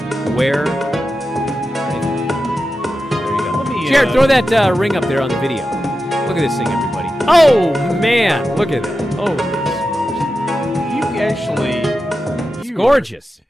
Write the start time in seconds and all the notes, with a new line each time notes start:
Already playing: A#1 C#3 G#3 A#3 D#4 F5
0.11 cross-stick, open hi-hat, high bongo, shaker
0.26 C#2, low bongo, shaker
0.39 kick, high bongo, shaker
0.54 A#1, cross-stick, shaker
0.66 A#1 G#4 A#4 C#5 F5, cross-stick, open hi-hat, low bongo, shaker
0.81 cross-stick, shaker
0.93 C#2 C#3 B3 E4 B4 C#5 G#5, kick, low conga, shaker
1.08 shaker
1.21 open hi-hat, shaker
1.36 C#2, shaker
1.48 kick, high bongo, low conga, shaker
1.63 shaker
1.75 E4 B4 C#5 G#5, open hi-hat, shaker
1.90 kick, shaker
2.02 kick, low conga, shaker
2.17 shaker
2.29 D#2 B5, cross-stick, open hi-hat, high bongo, shaker
2.45 low bongo, shaker
2.57 A#5, kick, high bongo, shaker
2.72 shaker
2.79 C#6
2.84 C#2 C6, cross-stick, open hi-hat, low bongo, shaker
2.99 shaker
3.11 F2 D#3 C4 F4 G#4 D#5, kick, low conga, shaker
3.27 shaker
3.39 cross-stick, open hi-hat, low bongo, shaker
3.54 F2, low bongo, shaker
3.66 kick, high bongo, low conga, shaker
3.81 shaker
3.93 F4 G#4 D#5, open hi-hat, shaker
4.08 kick, shaker
4.21 D#2, kick, low conga, shaker
4.36 mid tom, shaker
4.48 cross-stick, open hi-hat, high bongo, shaker
4.63 F2, mid tom, low bongo, shaker
4.75 kick, high bongo, shaker
4.90 D#2, cross-stick, shaker
5.02 D#2 F4 G#4 D#5 F5, cross-stick, open hi-hat, low bongo, shaker
5.17 cross-stick, shaker
5.29 A#1 C#3 G#3 A#3 G#4 A#4 C#5 G#5, kick, low conga, shaker
5.45 shaker
5.57 open hi-hat, shaker
5.72 A#1, shaker
5.84 kick, high bongo, low conga, shaker
5.99 shaker
6.11 G#4 A#4 C#5 G#5, open hi-hat, shaker
6.27 kick, shaker
6.39 kick, low conga, shaker
6.54 shaker
6.66 D#2 A#5, cross-stick, open hi-hat, high bongo, shaker
6.81 low bongo, shaker
6.93 G#5, kick, high bongo, shaker
7.08 shaker
7.20 C#2 F5, cross-stick, open hi-hat, low bongo, shaker
7.35 shaker
7.47 A#1 C3 G#4 A#4 C#5, kick, low conga, shaker
7.63 shaker
7.75 cross-stick, open hi-hat, shaker
7.90 A#1, shaker
8.02 kick, high bongo, low conga, shaker
8.17 shaker
8.29 G#4 A#4 C#5, open hi-hat, shaker
8.45 kick, shaker
8.57 A#1, kick, low conga, shaker
8.72 shaker
8.84 cross-stick, open hi-hat, high bongo, shaker
8.99 C#2, low bongo, shaker
9.11 kick, high bongo, shaker
9.26 A#1, cross-stick, shaker
9.38 A#1 G#4 A#4 C#5 A#5, cross-stick, open hi-hat, low bongo, shaker
9.54 cross-stick, shaker
9.66 C#2 B3 E4 B4 C#5, kick, low conga, shaker
9.81 shaker
9.93 open hi-hat, shaker
10.08 C#2, shaker
10.20 kick, high bongo, low conga, shaker
10.36 shaker
10.47 E4 B4 C#5 G#5, open hi-hat, shaker
10.63 kick, shaker
10.75 G#5, kick, low conga, shaker
10.90 shaker
11.02 D#2, cross-stick, open hi-hat, high bongo, shaker
11.17 E5, low bongo, shaker
11.29 kick, high bongo, shaker
11.44 shaker
11.57 C#2 D#5, cross-stick, open hi-hat, low bongo, shaker
11.72 shaker
11.84 F2 D#3 C4 F4 G#4 D#5, kick, low conga, shaker
11.99 shaker
12.11 cross-stick, open hi-hat, shaker
12.26 D#2, shaker
12.39 kick, high bongo, low conga, shaker
12.54 shaker